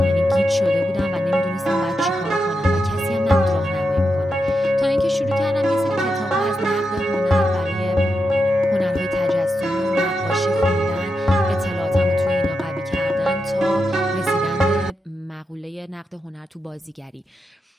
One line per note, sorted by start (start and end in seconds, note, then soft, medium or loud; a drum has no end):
0.00 2.13 C#2 medium
0.00 0.26 G#2 medium
0.00 0.88 C#3 medium
0.00 0.28 F#4 medium
0.00 0.32 C#5 soft
0.26 2.75 G#2 medium
0.32 0.65 C#5 soft
0.32 tabla na medium
0.66 0.97 C#5 soft
0.66 tabla te medium
0.82 tabla te soft
0.88 1.50 C#3 medium
0.99 1.31 C#5 soft
0.99 tabla ke medium
1.16 tabla te medium
1.32 1.63 C#5 soft
1.32 tabla na medium
1.50 3.37 C#3 soft
1.66 1.97 E4 medium
1.66 tabla na medium
1.98 2.25 F#4 medium
1.98 tabla tin medium
2.14 4.60 C#2 soft
2.25 2.30 A4 medium
2.30 2.62 G#4 medium
2.30 tabla na medium
2.64 3.29 G#4 medium
2.64 tabla tin medium
2.64 tabla ge medium
2.75 5.22 G#2 medium
2.97 3.29 C#5 soft
3.29 4.26 F#4 medium
3.29 tabla na medium
3.29 tabla ge medium
3.37 3.97 C#3 medium
3.64 3.95 C#5 soft
3.97 5.83 C#3 soft
3.97 tabla tin medium
3.97 tabla ge medium
4.31 4.62 C#5 soft
4.31 tabla na medium
4.48 tabla ke medium
4.60 7.06 C#2 medium
4.60 4.95 C#5 soft
4.65 tabla te medium
4.82 tabla te medium
4.98 tabla ke medium
5.14 tabla te medium
5.22 7.69 G#2 medium
5.31 5.62 C#5 soft
5.31 tabla na medium
5.63 5.90 E4 medium
5.83 6.47 C#3 medium
5.91 5.97 G#4 medium
5.97 6.31 F#4 medium
5.97 tabla tin medium
6.31 6.58 G#4 medium
6.31 tabla na medium
6.47 8.33 C#3 medium
6.58 6.64 A4 medium
6.63 7.31 G#4 medium
6.63 tabla te medium
6.81 tabla te medium
6.97 7.29 C#5 soft
6.97 tabla ke soft
7.07 9.56 C#2 medium
7.14 tabla te medium
7.31 8.26 F#4 medium
7.31 tabla na medium
7.31 tabla ge medium
7.65 10.19 G#2 medium
7.65 7.96 C#5 soft
7.97 8.28 C#5 soft
7.97 tabla tin medium
7.97 tabla ge medium
8.30 8.95 C#3 medium
8.30 8.62 C#5 soft
8.30 tabla na medium
8.63 tabla te medium
8.80 tabla te soft
8.95 10.77 C#3 soft
8.95 9.27 C#5 soft
8.95 tabla ke medium
9.13 tabla te medium
9.29 tabla te medium
9.56 13.13 C#2 medium
9.61 9.97 E4 medium
9.61 9.93 C#5 soft
9.61 tabla te medium
9.95 10.31 F#4 medium
9.95 10.26 C#5 soft
9.95 tabla tin medium
10.19 11.28 G#2 medium
10.30 10.55 G#4 medium
10.30 10.60 C#5 soft
10.30 tabla na medium
10.56 10.62 A4 medium
10.62 11.31 G#4 medium
10.62 10.93 C#5 soft
10.62 tabla na medium
10.62 tabla ge medium
10.77 11.89 C#3 medium
10.96 11.27 C#5 soft
10.96 tabla te medium
11.28 13.75 G#2 medium
11.28 12.25 F#4 medium
11.28 tabla na medium
11.28 tabla ge medium
11.63 11.93 C#5 soft
11.89 12.50 C#3 medium
11.95 12.26 C#5 soft
11.95 tabla tin medium
11.95 tabla ge medium
12.27 12.59 C#5 soft
12.27 tabla na medium
12.44 tabla ke medium
12.50 14.35 C#3 medium
12.60 tabla te medium
12.77 tabla te medium
12.92 13.24 C#5 soft
12.92 tabla ke medium
13.10 14.90 C#2 medium
13.10 tabla te medium
13.25 13.57 C#5 soft
13.25 tabla na medium
13.61 13.92 E4 medium
13.75 14.90 G#2 medium
13.92 14.26 F#4 medium
13.92 tabla tin medium
14.27 14.59 G#4 medium
14.27 tabla na medium
14.35 14.90 C#3 medium
14.60 14.90 G#4 loud
14.60 tabla na medium
14.60 tabla ge medium